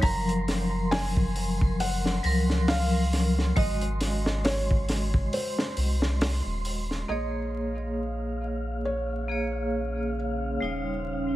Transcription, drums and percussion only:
0.02 kick, open hi-hat
0.29 closed hi-hat
0.48 snare, open hi-hat
0.92 snare, open hi-hat
1.17 kick
1.36 open hi-hat
1.61 kick
1.80 open hi-hat
2.06 snare
2.24 open hi-hat
2.50 snare
2.68 snare, open hi-hat
3.13 snare, open hi-hat
3.39 snare
3.56 kick, open hi-hat
3.81 closed hi-hat
4.01 snare, open hi-hat
4.26 snare
4.45 snare, open hi-hat
4.71 kick
4.89 snare, open hi-hat
5.14 kick
5.33 open hi-hat
5.59 snare
5.77 open hi-hat
6.02 snare
6.21 snare, open hi-hat
6.65 open hi-hat
6.91 snare

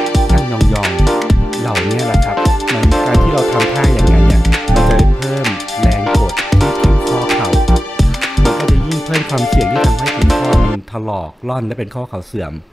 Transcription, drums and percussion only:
0.06 closed hi-hat
0.15 kick, open hi-hat
0.29 closed hi-hat
0.38 closed hi-hat
0.61 kick, open hi-hat
0.76 finger snap, closed hi-hat
0.84 clap
0.99 closed hi-hat
1.07 open hi-hat
1.22 finger snap, closed hi-hat
1.30 kick, closed hi-hat
1.53 finger snap, open hi-hat
1.68 closed hi-hat
1.76 clap
1.91 closed hi-hat
1.99 open hi-hat
2.14 kick, closed hi-hat
2.22 closed hi-hat
2.45 kick, open hi-hat
2.60 closed hi-hat
2.68 clap
2.83 finger snap, kick, closed hi-hat
2.92 open hi-hat
3.06 closed hi-hat
3.15 kick, closed hi-hat
3.38 open hi-hat
3.53 closed hi-hat
3.61 clap
3.76 closed hi-hat
3.84 kick, open hi-hat
3.99 closed hi-hat
4.07 closed hi-hat
4.30 kick, open hi-hat
4.45 finger snap, closed hi-hat
4.53 clap
4.68 closed hi-hat
4.76 open hi-hat
4.91 finger snap, closed hi-hat
4.99 kick, closed hi-hat
5.22 finger snap, open hi-hat
5.37 closed hi-hat
5.45 clap
5.60 closed hi-hat
5.68 open hi-hat
5.83 kick, closed hi-hat
5.92 closed hi-hat
6.14 kick, open hi-hat
6.29 closed hi-hat
6.38 clap
6.52 finger snap, kick, closed hi-hat
6.61 open hi-hat
6.75 closed hi-hat
6.84 kick, closed hi-hat
7.07 open hi-hat
7.22 closed hi-hat
7.30 clap
7.45 closed hi-hat
7.53 kick, open hi-hat
7.68 closed hi-hat
7.76 closed hi-hat
7.99 kick, open hi-hat
8.14 finger snap, closed hi-hat
8.22 clap
8.37 closed hi-hat
8.45 open hi-hat
8.60 finger snap, closed hi-hat
8.68 kick, closed hi-hat
8.92 finger snap, open hi-hat
9.06 closed hi-hat
9.15 clap
9.29 closed hi-hat
9.38 open hi-hat
9.52 kick, closed hi-hat
9.61 closed hi-hat
9.84 kick, open hi-hat
9.99 closed hi-hat
10.07 clap
10.22 finger snap, kick, closed hi-hat
10.30 open hi-hat
10.45 closed hi-hat
10.53 kick, closed hi-hat

